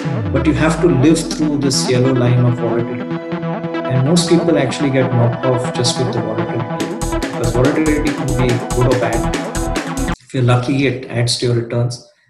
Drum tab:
HH |----------------|----------------|----------------|----------------|
SD |----------------|----------------|----------------|----------------|
BD |----------------|----------------|----------------|----------------|

HH |xxoxxxoxxxoxxxox|xxo-xxoxxxoxxxo-|
SD |o---o---o---o---|o---o---o---o---|
BD |o---o---o---o---|o---o---o---o---|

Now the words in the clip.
But you have to live through this yellow line of volatility. And most people actually get knocked off just with the volatility alone, because volatility can be good or bad you're lucky, it adds to your returns.